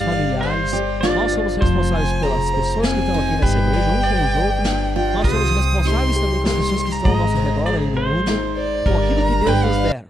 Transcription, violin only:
0, 0, Header, 1, 2, 480
1, 0, Start_track
1, 0, Tempo, 603015
1, 1291, Time_signature, 3, 2, 24, 8
1, 7896, End_track
2, 0, Start_track
2, 0, Title_t, "Violin"
2, 0, Program_c, 0, 40
2, 0, Note_on_c, 0, 77, 91
2, 466, Note_off_c, 0, 77, 0
2, 1535, Note_on_c, 0, 80, 84
2, 1769, Note_on_c, 0, 82, 87
2, 1780, Note_off_c, 0, 80, 0
2, 2244, Note_off_c, 0, 82, 0
2, 2249, Note_on_c, 0, 80, 96
2, 2731, Note_on_c, 0, 79, 100
2, 2743, Note_off_c, 0, 80, 0
2, 3935, Note_off_c, 0, 79, 0
2, 3945, Note_on_c, 0, 79, 88
2, 4164, Note_off_c, 0, 79, 0
2, 4176, Note_on_c, 0, 87, 108
2, 4668, Note_on_c, 0, 84, 97
2, 4680, Note_off_c, 0, 87, 0
2, 5145, Note_off_c, 0, 84, 0
2, 5152, Note_on_c, 0, 84, 89
2, 5508, Note_on_c, 0, 82, 88
2, 5520, Note_off_c, 0, 84, 0
2, 6224, Note_off_c, 0, 82, 0
2, 6821, Note_on_c, 0, 74, 92
2, 7303, Note_on_c, 0, 82, 93
2, 7315, Note_off_c, 0, 74, 0
2, 7547, Note_on_c, 0, 79, 97
2, 7558, Note_off_c, 0, 82, 0
2, 7669, Note_on_c, 0, 77, 100
2, 7681, Note_off_c, 0, 79, 0
2, 7896, Note_off_c, 0, 77, 0
2, 7896, End_track
0, 0, End_of_file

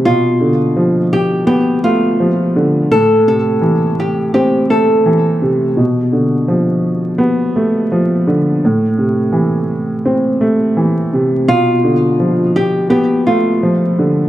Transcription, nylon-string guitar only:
0, 0, Header, 1, 2, 480
1, 0, Start_track
1, 0, Tempo, 714286
1, 37, Time_signature, 4, 2, 24, 8
1, 9600, End_track
2, 0, Start_track
2, 0, Title_t, "Nylon-string guitar"
2, 0, Program_c, 0, 24
2, 36, Note_on_c, 0, 65, 107
2, 729, Note_off_c, 0, 65, 0
2, 758, Note_on_c, 0, 67, 86
2, 974, Note_off_c, 0, 67, 0
2, 988, Note_on_c, 0, 67, 83
2, 1208, Note_off_c, 0, 67, 0
2, 1235, Note_on_c, 0, 65, 72
2, 1929, Note_off_c, 0, 65, 0
2, 1959, Note_on_c, 0, 69, 107
2, 2174, Note_off_c, 0, 69, 0
2, 2204, Note_on_c, 0, 69, 89
2, 2654, Note_off_c, 0, 69, 0
2, 2686, Note_on_c, 0, 67, 78
2, 2898, Note_off_c, 0, 67, 0
2, 2917, Note_on_c, 0, 67, 82
2, 3133, Note_off_c, 0, 67, 0
2, 3160, Note_on_c, 0, 69, 78
2, 3519, Note_off_c, 0, 69, 0
2, 7717, Note_on_c, 0, 65, 110
2, 8410, Note_off_c, 0, 65, 0
2, 8440, Note_on_c, 0, 67, 88
2, 8654, Note_off_c, 0, 67, 0
2, 8670, Note_on_c, 0, 67, 90
2, 8889, Note_off_c, 0, 67, 0
2, 8915, Note_on_c, 0, 65, 72
2, 9600, Note_off_c, 0, 65, 0
2, 9600, End_track
0, 0, End_of_file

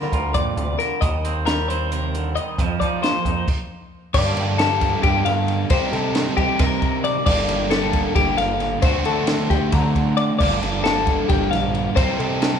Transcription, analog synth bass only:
0, 0, Header, 1, 2, 480
1, 0, Start_track
1, 0, Key_signature, -2, "minor"
1, 0, Tempo, 446761
1, 1096, Time_signature, 7, 3, 24, 8
1, 13534, End_track
2, 0, Start_track
2, 0, Title_t, "Analog synth bass"
2, 0, Program_c, 0, 38
2, 134, Note_on_c, 0, 38, 85
2, 374, Note_on_c, 0, 41, 98
2, 390, Note_off_c, 0, 38, 0
2, 584, Note_off_c, 0, 41, 0
2, 610, Note_on_c, 0, 38, 103
2, 822, Note_off_c, 0, 38, 0
2, 1095, Note_on_c, 0, 39, 110
2, 2566, Note_off_c, 0, 39, 0
2, 2774, Note_on_c, 0, 41, 120
2, 2986, Note_off_c, 0, 41, 0
2, 3018, Note_on_c, 0, 53, 86
2, 3438, Note_off_c, 0, 53, 0
2, 3491, Note_on_c, 0, 41, 86
2, 3705, Note_off_c, 0, 41, 0
2, 4451, Note_on_c, 0, 43, 119
2, 4664, Note_off_c, 0, 43, 0
2, 4697, Note_on_c, 0, 43, 85
2, 5325, Note_off_c, 0, 43, 0
2, 5414, Note_on_c, 0, 43, 106
2, 5625, Note_off_c, 0, 43, 0
2, 5656, Note_on_c, 0, 43, 109
2, 6075, Note_off_c, 0, 43, 0
2, 6128, Note_on_c, 0, 36, 105
2, 6340, Note_off_c, 0, 36, 0
2, 6369, Note_on_c, 0, 48, 91
2, 6789, Note_off_c, 0, 48, 0
2, 6851, Note_on_c, 0, 36, 92
2, 6957, Note_off_c, 0, 36, 0
2, 7084, Note_on_c, 0, 48, 116
2, 7715, Note_off_c, 0, 48, 0
2, 7809, Note_on_c, 0, 31, 116
2, 8019, Note_off_c, 0, 31, 0
2, 8050, Note_on_c, 0, 31, 85
2, 8678, Note_off_c, 0, 31, 0
2, 8763, Note_on_c, 0, 31, 99
2, 8975, Note_off_c, 0, 31, 0
2, 9003, Note_on_c, 0, 31, 108
2, 9425, Note_off_c, 0, 31, 0
2, 9485, Note_on_c, 0, 38, 108
2, 9696, Note_off_c, 0, 38, 0
2, 9729, Note_on_c, 0, 50, 88
2, 10148, Note_off_c, 0, 50, 0
2, 10212, Note_on_c, 0, 38, 94
2, 10315, Note_off_c, 0, 38, 0
2, 10450, Note_on_c, 0, 50, 113
2, 11078, Note_off_c, 0, 50, 0
2, 11180, Note_on_c, 0, 31, 119
2, 11385, Note_off_c, 0, 31, 0
2, 11413, Note_on_c, 0, 31, 89
2, 12041, Note_off_c, 0, 31, 0
2, 12141, Note_on_c, 0, 31, 108
2, 12346, Note_off_c, 0, 31, 0
2, 12368, Note_on_c, 0, 34, 108
2, 12789, Note_off_c, 0, 34, 0
2, 12857, Note_on_c, 0, 36, 115
2, 13065, Note_off_c, 0, 36, 0
2, 13103, Note_on_c, 0, 48, 84
2, 13518, Note_off_c, 0, 48, 0
2, 13534, End_track
0, 0, End_of_file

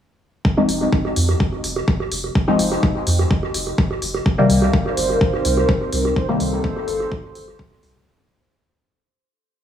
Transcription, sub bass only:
0, 0, Header, 1, 2, 480
1, 0, Start_track
1, 0, Tempo, 476190
1, 453, Time_signature, 4, 2, 24, 8
1, 9713, End_track
2, 0, Start_track
2, 0, Title_t, "Sub bass"
2, 0, Program_c, 0, 38
2, 692, Note_on_c, 0, 29, 98
2, 875, Note_off_c, 0, 29, 0
2, 1172, Note_on_c, 0, 41, 88
2, 1354, Note_off_c, 0, 41, 0
2, 1652, Note_on_c, 0, 29, 87
2, 1834, Note_off_c, 0, 29, 0
2, 2132, Note_on_c, 0, 29, 89
2, 2314, Note_off_c, 0, 29, 0
2, 2612, Note_on_c, 0, 29, 101
2, 2794, Note_off_c, 0, 29, 0
2, 3092, Note_on_c, 0, 41, 90
2, 3274, Note_off_c, 0, 41, 0
2, 3572, Note_on_c, 0, 29, 89
2, 3755, Note_off_c, 0, 29, 0
2, 4052, Note_on_c, 0, 29, 85
2, 4235, Note_off_c, 0, 29, 0
2, 4532, Note_on_c, 0, 36, 102
2, 4714, Note_off_c, 0, 36, 0
2, 5012, Note_on_c, 0, 31, 86
2, 5194, Note_off_c, 0, 31, 0
2, 5492, Note_on_c, 0, 36, 94
2, 5675, Note_off_c, 0, 36, 0
2, 5972, Note_on_c, 0, 36, 86
2, 6155, Note_off_c, 0, 36, 0
2, 6452, Note_on_c, 0, 36, 104
2, 6634, Note_off_c, 0, 36, 0
2, 6932, Note_on_c, 0, 31, 90
2, 7114, Note_off_c, 0, 31, 0
2, 7413, Note_on_c, 0, 31, 80
2, 7595, Note_off_c, 0, 31, 0
2, 7893, Note_on_c, 0, 36, 83
2, 8075, Note_off_c, 0, 36, 0
2, 9713, End_track
0, 0, End_of_file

